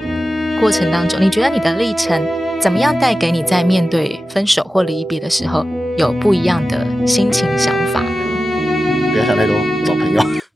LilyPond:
<<
  \new Staff \with { instrumentName = "Cello" } { \time 4/4 \key e \minor \tempo 4 = 46 dis'4 e'2 r4 | b4. g'8 fis'2 | }
  \new Staff \with { instrumentName = "Grand piano" } { \time 4/4 \key e \minor e,8 <g' b' e''>4 <g' b' e''>8 b,8 <g' b' e''>4 <g' b' e''>8 | e,16 b16 b,16 a,16 b,16 b16 b,16 b16 dis,16 a16 dis16 bis,16 dis16 a16 dis16 a16 | }
>>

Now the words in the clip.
过程当中，你觉得你的历程怎么样带给你在面对分手或离别的时候有不一样的心情想法呢？不要想太多，找朋友，